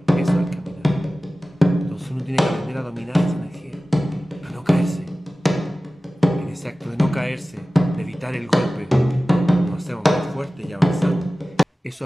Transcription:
0.08 high conga
0.28 high conga
0.47 high conga
0.66 high conga
0.85 high conga
1.04 high conga
1.23 high conga
1.42 high conga
1.61 high conga
1.81 high conga
2.01 high conga
2.20 high conga
2.38 high conga
2.58 high conga
2.77 high conga
2.96 high conga
3.15 high conga
3.54 high conga
3.73 high conga
3.93 high conga
4.12 high conga
4.31 high conga
4.50 high conga
4.69 high conga
4.88 high conga
5.07 high conga
5.26 high conga
5.46 high conga
5.65 high conga
5.85 high conga
6.04 high conga
6.23 high conga
6.62 high conga
6.81 high conga
7.00 high conga
7.18 high conga
7.38 high conga
7.57 high conga
7.76 high conga
7.94 high conga
8.13 high conga
8.34 high conga
8.53 high conga
8.91 high conga, low conga
9.10 high conga
9.29 high conga
9.48 high conga
9.67 high conga
9.86 high conga
10.06 high conga
10.25 high conga
10.44 high conga
10.63 high conga
10.82 high conga
11.02 high conga
11.21 high conga
11.40 high conga
11.59 high conga

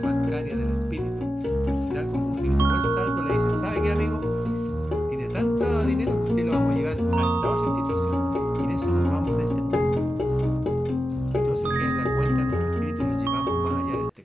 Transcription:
Already playing: G#6
0.03 A#1 C#4
0.27 A#4
0.51 C#2 A#3
0.97 A#1 F#4
1.21 C#4
1.44 C#2 A#4
1.67 C#4
1.90 A#1 F#4
2.14 C#4
2.37 C#2 F4
2.60 C#4 C#6
2.65 F6
2.70 F#6
2.83 A#1 A#4
3.07 C#4
3.29 A#1 G#4
3.53 D#4
3.76 D#2 G#4
3.99 D#4
4.22 A#1 A#4
4.45 A#3
4.68 D#2
4.91 G#4
5.14 A#1
5.38 A#3
5.60 D#2 G#4
5.83 C4
6.06 A#1 G#4
6.29 A#3
6.52 A#1 C#4
6.76 A#4
6.98 F2 A#3
7.13 A#5
7.18 C#6
7.23 D#6
7.44 A#1 G#4
7.66 C#4
7.89 F2 A#4
8.12 C#4
8.35 A#1 G#4
8.59 C#4
8.81 F2 F4
9.05 C#4
9.27 A#1 A#4
9.50 C#4
9.73 F1 G#4
9.96 D#4
10.20 C2 G#4
10.43 D#4
10.66 F1 G#4
10.89 C4
11.12 C2
11.35 G#4
11.58 F1
11.65 D#6
11.71 G#6
11.76 A#6
11.81 C4
12.05 C2 G#4
12.29 C4
12.52 F2 G#4
12.76 A#3
13.00 A#1 C#4
13.27 C#6
13.47 F2 G#4
13.70 C#4
13.93 A#1 G#4

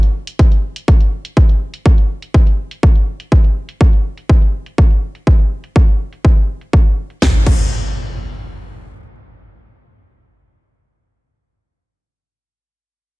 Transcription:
0.03 closed hi-hat
0.27 closed hi-hat
0.39 kick, closed hi-hat
0.52 closed hi-hat
0.76 closed hi-hat
0.88 kick, closed hi-hat
1.01 closed hi-hat
1.25 closed hi-hat
1.37 kick, closed hi-hat
1.49 closed hi-hat
1.74 closed hi-hat
1.86 kick, closed hi-hat
1.98 closed hi-hat
2.22 closed hi-hat
2.34 kick, closed hi-hat
2.47 closed hi-hat
2.71 closed hi-hat
2.83 kick, closed hi-hat
2.96 closed hi-hat
3.20 closed hi-hat
3.32 kick, closed hi-hat
3.44 closed hi-hat
3.69 closed hi-hat
3.81 kick, closed hi-hat
3.93 closed hi-hat
4.18 closed hi-hat
4.29 kick, closed hi-hat
4.42 closed hi-hat
4.66 closed hi-hat
4.78 kick, closed hi-hat
4.91 closed hi-hat
5.15 closed hi-hat
5.27 kick, closed hi-hat
5.39 closed hi-hat
5.64 closed hi-hat
5.76 kick, closed hi-hat
5.88 closed hi-hat
6.13 closed hi-hat
6.25 kick
6.37 closed hi-hat
6.61 closed hi-hat
6.73 kick
6.86 closed hi-hat
7.10 closed hi-hat
7.22 kick, snare, impact
7.46 kick, crash

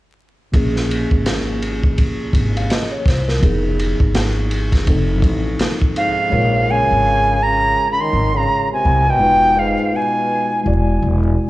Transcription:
0.52 A#1 F3 A#3 C#4 G#4, kick, ride
0.76 snare
0.91 ride
1.11 G#1, kick
1.26 snare, hi-hat pedal, ride
1.62 ride
1.83 kick
1.98 kick, ride
2.33 G#1, kick, ride
2.57 F5, ride
2.70 D#5, snare, hi-hat pedal, ride
2.92 C#5
3.06 C2 C5, kick, snare, ride
3.28 A#4, snare
3.40 F1 F3 B3 D#4, kick, ride
3.44 G#4
3.79 ride
4.00 G#1, kick
4.15 snare, hi-hat pedal, ride
4.51 ride
4.72 kick, snare, ride
4.86 F1 F3 C4 D#4 A4, kick, ride
5.22 A1, kick, ride
5.59 snare, hi-hat pedal, ride
5.82 kick
5.96 G#2 F5, ride
6.30 A#1 G#3 F4 A#4 C#5
6.69 C#3 G#5
6.91 G#1
7.42 C#3 A#5
7.90 C#3 B5
8.00 D#3 C6
8.13 G#1
8.36 C#3 A#5
8.72 C3 G#5
8.85 C2
9.07 B2 G5
9.19 F1 G#3 D#4 F4 B4
9.57 G#2 F5
9.93 B2 G#5
10.64 E1 G#3 E4 F#4 D5
11.02 E1

